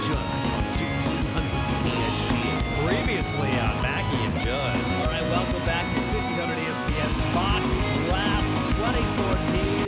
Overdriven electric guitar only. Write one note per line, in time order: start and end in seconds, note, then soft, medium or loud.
0.00 0.43 C#3 medium
0.00 0.45 G#3 medium
0.00 0.43 C#4 loud
0.44 0.73 C#3 medium
0.44 0.76 G#3 medium
0.44 0.75 C#4 medium
0.75 1.20 C#3 medium
0.75 1.22 G#3 medium
0.75 1.20 C#4 loud
1.21 1.66 C#3 medium
1.21 1.68 G#3 medium
1.21 1.66 C#4 medium
1.68 1.82 C#3 medium
1.68 1.85 G#3 medium
1.68 1.83 C#4 medium
1.83 2.28 G#2 loud
1.83 2.28 D#3 loud
1.83 2.30 G#3 loud
2.29 2.74 G#2 medium
2.29 2.74 D#3 medium
2.29 2.73 G#3 medium
2.74 3.03 G#2 medium
2.74 3.04 D#3 medium
2.74 3.04 G#3 medium
3.04 3.48 G#2 loud
3.04 3.50 D#3 loud
3.04 3.51 G#3 loud
3.50 3.95 G#2 medium
3.50 3.96 D#3 medium
3.50 3.96 G#3 medium
3.97 4.28 G#2 medium
3.97 4.27 D#3 medium
3.97 4.27 G#3 medium
4.42 4.90 B2 medium
4.42 4.89 F#3 medium
4.42 4.88 B3 loud
4.89 5.34 B2 medium
4.89 5.34 F#3 medium
4.89 5.37 B3 medium
5.35 5.64 B2 medium
5.35 5.65 F#3 medium
5.35 5.67 B3 medium
5.65 6.11 B2 medium
5.65 6.11 F#3 medium
5.65 6.10 B3 loud
6.11 6.55 B2 medium
6.11 6.56 F#3 medium
6.11 6.57 B3 medium
6.56 6.87 B2 medium
6.56 6.87 F#3 medium
6.56 6.88 B3 medium
6.88 7.04 G#2 loud
6.88 7.03 D#3 loud
6.88 7.04 G#3 loud
7.04 7.19 G#2 medium
7.04 7.18 D#3 medium
7.04 7.20 G#3 medium
7.19 7.35 G#2 loud
7.19 7.34 D#3 loud
7.19 7.34 G#3 loud
7.34 7.48 G#2 medium
7.34 7.48 D#3 loud
7.34 7.49 G#3 loud
7.48 7.65 G#2 loud
7.48 7.63 D#3 loud
7.48 7.64 G#3 loud
7.64 7.79 G#2 medium
7.64 7.79 D#3 medium
7.64 7.79 G#3 medium
7.79 7.95 G#2 medium
7.79 7.94 D#3 loud
7.79 7.94 G#3 loud
7.94 8.10 G#2 medium
7.94 8.10 D#3 loud
7.94 8.11 G#3 loud
8.11 8.26 G#2 loud
8.11 8.25 D#3 loud
8.11 8.25 G#3 loud
8.25 8.40 G#2 medium
8.25 8.40 D#3 medium
8.25 8.41 G#3 medium
8.40 8.57 G#2 medium
8.40 8.55 D#3 loud
8.40 8.56 G#3 loud
8.56 8.70 G#2 medium
8.56 8.70 D#3 loud
8.56 8.71 G#3 loud
8.71 8.87 G#2 loud
8.71 8.86 D#3 loud
8.71 8.86 G#3 loud
8.87 9.01 G#2 medium
8.87 9.01 D#3 medium
8.87 9.02 G#3 medium
9.02 9.17 G#2 loud
9.02 9.17 D#3 loud
9.02 9.17 G#3 loud
9.17 9.31 G#2 medium
9.17 9.31 D#3 loud
9.17 9.32 G#3 loud
9.32 9.47 G#2 loud
9.32 9.47 D#3 loud
9.32 9.47 G#3 loud
9.47 9.62 G#2 medium
9.47 9.62 D#3 medium
9.47 9.62 G#3 medium
9.63 9.78 G#2 loud
9.63 9.78 D#3 loud
9.63 9.77 G#3 loud
9.78 9.85 G#2 medium
9.78 9.85 D#3 loud
9.78 9.85 G#3 loud